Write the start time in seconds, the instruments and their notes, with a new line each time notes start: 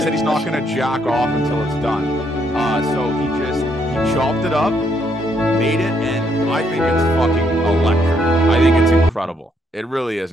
Already playing: double bass section A1, harp A2 E4, viola section A3, duduk C#4, violin section E5 G5
0.00 cello section A3
0.10 harp D3
0.36 harp E4
0.61 harp E3
0.74 cello section E4
0.87 harp E4
1.11 double bass section D2, harp D3, french horn section A3 F#4, cello section D4, viola section F#4, violin section D5 A5, clarinet D5, oboe F#5, flute A5
1.29 viola section A4, violin section F#5
1.46 viola section F#4, harp A4, violin section D5 A5
1.64 viola section A4, harp F#5, violin section F#5
1.82 double bass section D2, viola section F#4, violin section D5 A5, harp A5
2.00 viola section A4, violin section F#5, harp F#5
2.17 cello section C#4, viola section F#4, violin section D5 A5, harp D6
2.35 viola section A4, harp A4, violin section F#5
2.54 double bass section D2, harp A3, cello section D4, viola section F#4, clarinet D5, violin section D5 A5, oboe F#5, flute A5
2.70 viola section A4, violin section F#5
2.89 viola section F#4, harp A4, violin section D5 A5
3.06 viola section A4, violin section F#5, harp F#5
3.24 double bass section D2, viola section F#4, violin section D5 A5
3.42 viola section A4, violin section F#5, harp F#5
3.59 cello section B3, viola section F#4, harp D5, violin section D5 A5
3.77 harp A4, viola section A4, violin section F#5
3.94 double bass section A1, harp A2, cello section A3, french horn section C#4, viola section E4, clarinet C#5, violin section C#5 A5, oboe E5, flute A5
4.12 harp A3, viola section A4, violin section E5
4.30 viola section E4, harp E4, violin section C#5 A5
4.47 viola section A4, harp C#5, violin section E5
4.65 double bass section A1, viola section E4, violin section C#5 A5, harp E5
4.82 viola section A4, harp C#5, violin section E5
5.00 viola section E4, harp A4, violin section C#5 A5
5.19 harp E4, viola section A4, violin section E5
5.36 double bass section A1, harp E3, viola section E4, violin section C#5 A5, clarinet C#5, oboe E5, flute A5
5.54 harp A3, viola section A4, violin section E5
5.73 cello section C#4, harp E4, viola section E4, violin section C#5 A5
5.90 viola section A4, harp C#5, violin section E5
6.07 double bass section A1, viola section E4, violin section C#5 A5, harp E5
6.25 viola section A4, harp C#5, violin section E5
6.42 viola section E4, cello section F#4, harp A4, violin section C#5 A5
6.59 harp E4, viola section A4, violin section E5
6.77 double bass section E2, harp E3, french horn section G#3 B3, cello section E4, viola section E4, violin section B4 G#5, clarinet B4, oboe E5, flute G#5
6.95 harp B3, violin section G#4 E5, viola section G#4
7.13 viola section E4, harp G#4, violin section B4 G#5
7.31 violin section G#4 E5, viola section G#4
7.47 double bass section E2, viola section E4, violin section B4, harp G#5
7.51 violin section G#5
7.65 viola section G#4, violin section G#4 E5, harp E5
7.82 cello section D4, viola section E4, violin section B4 G#5, harp B4
7.99 violin section G#4 E5, viola section G#4, harp G#4
8.17 double bass section E2, harp G#3, cello section E4, viola section E4, violin section B4 G#5, clarinet B4, oboe E5, flute G#5
8.34 violin section G#4 E5, viola section G#4
8.52 viola section E4, violin section B4 G#5
8.69 violin section G#4, viola section G#4, harp E5
8.74 violin section E5
8.86 double bass section E2, viola section E4, violin section B4 G#5
9.06 violin section G#4, viola section G#4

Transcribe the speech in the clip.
said he's not gonna jack off until it's done uh so he just he chopped it up made it and i think it's fucking electric i think it's incredible it really is